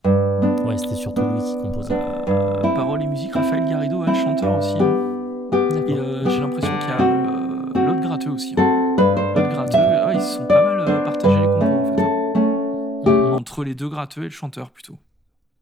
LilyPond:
\new Staff \with { instrumentName = "Nylon-string guitar" } { \time 3/4 \key g \major \tempo 4 = 82 << { r2. | r2. | r2. | r2 r8 a'8 |
b'16 c''16 d''8 e''4 d''8 c''8 | b'4 a'4. g'8 | } \\ { g,8 <b d'>4 <b d'>4 <b d'>8 | g,8 <c' e'>4 <c' e'>4 <c' e'>8 | g,8 <b g'>4 <b g'>4 <b g'>8 | d8 <c' fis'>4 <c' fis'>4 <c' fis'>8 |
g,8 <b d'>4 <b d'>4 <b d'>8 | g,8 <a cis'>4 <a cis'>4 <a cis'>8 | } >> }